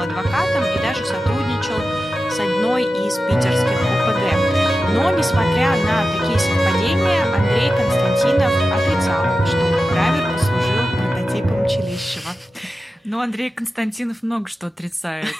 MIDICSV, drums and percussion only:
0, 0, Header, 1, 2, 480
1, 0, Start_track
1, 0, Key_signature, 5, "major"
1, 0, Tempo, 339367
1, 361, Time_signature, 6, 3, 24, 8
1, 20715, End_track
2, 0, Start_track
2, 0, Title_t, "Bodhran"
2, 138, Note_on_c, 9, 64, 66
2, 279, Note_off_c, 9, 64, 0
2, 354, Note_on_c, 9, 64, 81
2, 496, Note_off_c, 9, 64, 0
2, 621, Note_on_c, 9, 64, 26
2, 762, Note_off_c, 9, 64, 0
2, 829, Note_on_c, 9, 64, 65
2, 970, Note_off_c, 9, 64, 0
2, 1072, Note_on_c, 9, 64, 93
2, 1207, Note_off_c, 9, 64, 0
2, 1207, Note_on_c, 9, 64, 25
2, 1348, Note_off_c, 9, 64, 0
2, 1562, Note_on_c, 9, 64, 73
2, 1703, Note_off_c, 9, 64, 0
2, 1778, Note_on_c, 9, 64, 82
2, 1920, Note_off_c, 9, 64, 0
2, 1922, Note_on_c, 9, 64, 22
2, 2064, Note_off_c, 9, 64, 0
2, 2281, Note_on_c, 9, 64, 70
2, 2423, Note_off_c, 9, 64, 0
2, 2511, Note_on_c, 9, 64, 78
2, 2652, Note_off_c, 9, 64, 0
2, 2652, Note_on_c, 9, 64, 24
2, 2793, Note_off_c, 9, 64, 0
2, 3007, Note_on_c, 9, 64, 54
2, 3148, Note_off_c, 9, 64, 0
2, 4681, Note_on_c, 9, 64, 75
2, 4814, Note_off_c, 9, 64, 0
2, 4814, Note_on_c, 9, 64, 27
2, 4946, Note_off_c, 9, 64, 0
2, 4946, Note_on_c, 9, 64, 28
2, 5087, Note_off_c, 9, 64, 0
2, 5174, Note_on_c, 9, 64, 65
2, 5301, Note_off_c, 9, 64, 0
2, 5301, Note_on_c, 9, 64, 26
2, 5403, Note_off_c, 9, 64, 0
2, 5403, Note_on_c, 9, 64, 73
2, 5544, Note_off_c, 9, 64, 0
2, 5655, Note_on_c, 9, 64, 58
2, 5796, Note_off_c, 9, 64, 0
2, 5883, Note_on_c, 9, 64, 58
2, 6024, Note_off_c, 9, 64, 0
2, 6105, Note_on_c, 9, 64, 77
2, 6237, Note_off_c, 9, 64, 0
2, 6237, Note_on_c, 9, 64, 25
2, 6359, Note_off_c, 9, 64, 0
2, 6359, Note_on_c, 9, 64, 26
2, 6500, Note_off_c, 9, 64, 0
2, 6589, Note_on_c, 9, 64, 67
2, 6714, Note_off_c, 9, 64, 0
2, 6714, Note_on_c, 9, 64, 31
2, 6838, Note_off_c, 9, 64, 0
2, 6838, Note_on_c, 9, 64, 87
2, 6980, Note_off_c, 9, 64, 0
2, 7094, Note_on_c, 9, 64, 61
2, 7235, Note_off_c, 9, 64, 0
2, 7329, Note_on_c, 9, 64, 65
2, 7470, Note_off_c, 9, 64, 0
2, 7549, Note_on_c, 9, 64, 93
2, 7677, Note_off_c, 9, 64, 0
2, 7677, Note_on_c, 9, 64, 24
2, 7798, Note_off_c, 9, 64, 0
2, 7798, Note_on_c, 9, 64, 28
2, 7939, Note_off_c, 9, 64, 0
2, 8024, Note_on_c, 9, 64, 73
2, 8148, Note_off_c, 9, 64, 0
2, 8148, Note_on_c, 9, 64, 28
2, 8255, Note_off_c, 9, 64, 0
2, 8255, Note_on_c, 9, 64, 90
2, 8396, Note_off_c, 9, 64, 0
2, 8517, Note_on_c, 9, 64, 63
2, 8658, Note_off_c, 9, 64, 0
2, 8759, Note_on_c, 9, 64, 57
2, 8901, Note_off_c, 9, 64, 0
2, 8979, Note_on_c, 9, 64, 84
2, 9120, Note_off_c, 9, 64, 0
2, 9123, Note_on_c, 9, 64, 22
2, 9265, Note_off_c, 9, 64, 0
2, 9265, Note_on_c, 9, 64, 27
2, 9406, Note_off_c, 9, 64, 0
2, 9490, Note_on_c, 9, 64, 60
2, 9610, Note_off_c, 9, 64, 0
2, 9610, Note_on_c, 9, 64, 30
2, 9718, Note_off_c, 9, 64, 0
2, 9718, Note_on_c, 9, 64, 79
2, 9860, Note_off_c, 9, 64, 0
2, 9979, Note_on_c, 9, 64, 72
2, 10121, Note_off_c, 9, 64, 0
2, 10213, Note_on_c, 9, 64, 60
2, 10354, Note_off_c, 9, 64, 0
2, 10437, Note_on_c, 9, 64, 87
2, 10562, Note_off_c, 9, 64, 0
2, 10562, Note_on_c, 9, 64, 23
2, 10679, Note_off_c, 9, 64, 0
2, 10679, Note_on_c, 9, 64, 26
2, 10821, Note_off_c, 9, 64, 0
2, 10901, Note_on_c, 9, 64, 69
2, 11033, Note_off_c, 9, 64, 0
2, 11033, Note_on_c, 9, 64, 30
2, 11141, Note_off_c, 9, 64, 0
2, 11141, Note_on_c, 9, 64, 85
2, 11283, Note_off_c, 9, 64, 0
2, 11393, Note_on_c, 9, 64, 63
2, 11534, Note_off_c, 9, 64, 0
2, 11614, Note_on_c, 9, 64, 60
2, 11755, Note_off_c, 9, 64, 0
2, 11846, Note_on_c, 9, 64, 85
2, 11987, Note_off_c, 9, 64, 0
2, 11987, Note_on_c, 9, 64, 24
2, 12107, Note_off_c, 9, 64, 0
2, 12107, Note_on_c, 9, 64, 27
2, 12248, Note_off_c, 9, 64, 0
2, 12335, Note_on_c, 9, 64, 57
2, 12462, Note_off_c, 9, 64, 0
2, 12462, Note_on_c, 9, 64, 31
2, 12564, Note_off_c, 9, 64, 0
2, 12564, Note_on_c, 9, 64, 93
2, 12706, Note_off_c, 9, 64, 0
2, 12830, Note_on_c, 9, 64, 62
2, 12972, Note_off_c, 9, 64, 0
2, 13073, Note_on_c, 9, 64, 66
2, 13214, Note_off_c, 9, 64, 0
2, 13283, Note_on_c, 9, 64, 95
2, 13415, Note_off_c, 9, 64, 0
2, 13415, Note_on_c, 9, 64, 29
2, 13546, Note_off_c, 9, 64, 0
2, 13546, Note_on_c, 9, 64, 32
2, 13687, Note_off_c, 9, 64, 0
2, 13771, Note_on_c, 9, 64, 75
2, 13889, Note_off_c, 9, 64, 0
2, 13889, Note_on_c, 9, 64, 28
2, 14017, Note_off_c, 9, 64, 0
2, 14017, Note_on_c, 9, 64, 97
2, 14158, Note_off_c, 9, 64, 0
2, 14271, Note_on_c, 9, 64, 65
2, 14413, Note_off_c, 9, 64, 0
2, 14502, Note_on_c, 9, 64, 68
2, 14644, Note_off_c, 9, 64, 0
2, 14742, Note_on_c, 9, 64, 90
2, 14884, Note_off_c, 9, 64, 0
2, 14885, Note_on_c, 9, 64, 27
2, 15021, Note_off_c, 9, 64, 0
2, 15021, Note_on_c, 9, 64, 27
2, 15162, Note_off_c, 9, 64, 0
2, 15250, Note_on_c, 9, 64, 71
2, 15358, Note_off_c, 9, 64, 0
2, 15358, Note_on_c, 9, 64, 28
2, 15464, Note_off_c, 9, 64, 0
2, 15464, Note_on_c, 9, 64, 83
2, 15606, Note_off_c, 9, 64, 0
2, 15726, Note_on_c, 9, 64, 63
2, 15868, Note_off_c, 9, 64, 0
2, 15951, Note_on_c, 9, 64, 64
2, 16093, Note_off_c, 9, 64, 0
2, 16185, Note_on_c, 9, 64, 88
2, 16326, Note_off_c, 9, 64, 0
2, 20715, End_track
0, 0, End_of_file